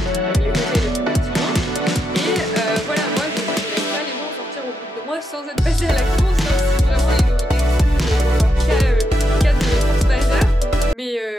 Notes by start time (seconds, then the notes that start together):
Already playing: F#3 A3 C#4 D4 E4 A4 D5 E5, riser
0.05 F#1 E4 F#4 A4 C#5 F#5
0.15 closed hi-hat
0.34 D4 A4 B4, kick, closed hi-hat
0.45 E5
0.54 B3 D4, snare, open hi-hat
0.73 B1 B3 D4 F#4 A4 D5, kick, snare, closed hi-hat
0.86 D5
0.95 closed hi-hat
1.06 B1 D4 F#4 A4 B4 E5 F#5
1.15 E5, kick, closed hi-hat
1.33 B1 B3 D4 F#4 A4 B4 A5, snare, closed hi-hat
1.37 D5
1.55 kick, snare, closed hi-hat
1.66 B1 D4 F#4 A4 B4 F#5
1.76 D5, closed hi-hat
1.87 snare
1.96 F#4 B4 F#5, kick, closed hi-hat
2.16 snare, open hi-hat
2.27 A4
2.34 G3 D4 E4 G4 A4 B4 E5, kick, snare, closed hi-hat
2.56 snare, closed hi-hat
2.67 G1 D4 E4 G4 B4 E5
2.76 kick, snare, closed hi-hat
2.94 G3 D4 E4 G4 B4 G5, snare, closed hi-hat
2.98 E5
3.15 G3 D4 E4 G4 B4 E5, kick, snare, closed hi-hat
3.37 snare, closed hi-hat
3.48 G1 D4 E4 G4 B4 E5
3.57 kick, snare, closed hi-hat
3.75 G3 D4 E4 G4 B4 E5 G5, snare, open hi-hat
3.97 E3 B3 F#4 G4
5.58 F#1 C#4 E4 F#4 A4 C#5 F#5, kick, closed hi-hat, crash, sub drop
5.69 E4
5.78 F#4, closed hi-hat
5.89 F#1 E4 F#4 A4 C#5 E5 F#5
5.98 C#4, closed hi-hat
6.09 E4
6.18 F#1 F#4 A5, kick, closed hi-hat
6.30 A4
6.38 C#4, snare, closed hi-hat
6.50 F#1 E4 F#4 A4 C#5 F#5
6.59 F#4, closed hi-hat
6.70 A4
6.79 B1 C#4 D4 F#4 A4 B4 F#5, kick, closed hi-hat
6.90 E4 E5
6.99 A4, open hi-hat
7.10 B4
7.19 B1 D4 F#4 B4 F#5, kick, closed hi-hat
7.30 F#4 D5
7.39 A4, closed hi-hat
7.50 B1 D4 F#4 A4 B4 E5 F#5
7.59 D4 E5, closed hi-hat
7.71 F#4
7.79 B1 D4 F#4 A4 B4 A5, kick, closed hi-hat
7.91 B4
8.00 D4, snare, closed hi-hat
8.11 B1 D4 F#4 A4 B4 F#5
8.20 A4 D5, closed hi-hat
8.31 B4
8.40 D4 F#4 A4 B4 F#5, kick, closed hi-hat
8.51 F#4
8.60 A4, open hi-hat
8.71 A4 B4
8.80 G1 D4 E4 E5, kick, closed hi-hat
8.91 E4
9.00 G4, closed hi-hat
9.11 G1 D4 E4 G4 B4 E5
9.21 D4, closed hi-hat
9.32 E4
9.41 G1 D4 E4 G4 B4 G5, kick, closed hi-hat
9.52 B4
9.61 snare, closed hi-hat
9.72 G1 D4 E4 G4 B4 D5 E5
9.81 G4, closed hi-hat
9.92 B4
10.01 G1 D4 E4 G4 B4 E5, kick, closed hi-hat
10.12 E4 E5
10.21 G4, open hi-hat
10.32 B4
10.41 E1 D4 E5, kick, closed hi-hat
10.53 E4
10.61 G4 D5, closed hi-hat
10.73 E1 D4 E4 G4 B4 D5 E5
10.82 D4 D5, closed hi-hat